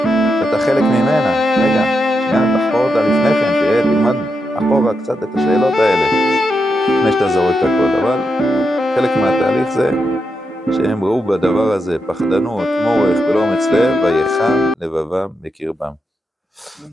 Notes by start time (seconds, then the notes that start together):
0.04 A3 C4 E4 A4
0.43 D4
0.80 A3 C4 E4 A4
1.56 A3 C4 E4 A4
1.81 muted clean electric guitar stroke
2.32 A3 C4 E4 A4
2.56 muted clean electric guitar stroke
2.71 D4
3.08 A3 D4 F#4 A4
3.84 A3 D4 F#4 A4
4.60 A3 D4 F#4 A4
4.83 muted clean electric guitar stroke
5.36 A3 D4 F#4 A4
5.59 muted clean electric guitar stroke
5.74 A4
6.12 C4 E4 G4 C5
6.50 G4
6.88 C4 E4 G4 C5
7.26 F#4
7.64 C4 E4 G4 C5
7.87 muted clean electric guitar stroke
8.02 C4
8.39 C4 D4 E4 G4 C5
8.63 muted clean electric guitar stroke
8.79 C4
9.15 C4 E4 A4 C5
9.91 C4 E4 A4 C5
10.67 C4 E4 A4 C5
10.91 muted clean electric guitar stroke
11.43 C4 E4 A4 C5
12.20 C4 E4 G4 C5
12.58 D4
12.96 C4 E4 G4 C5
13.35 E4
13.72 C4 E4 G4 C5
13.96 muted clean electric guitar stroke
14.11 G4
14.48 C4 E4 G4 C5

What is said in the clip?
שאתה חלק ממנה. רגע, שנייה, תחקור אותה לפני כן, תראה, תלמד אחורה קצת את השאלות האלה, לפני שאתה זורק את הכל. אבל חלק מהתהליך זה שהם ראו בדבר הזה פחדנות, מורך ולא אומץ לב, ויחם לבבם בקרבם.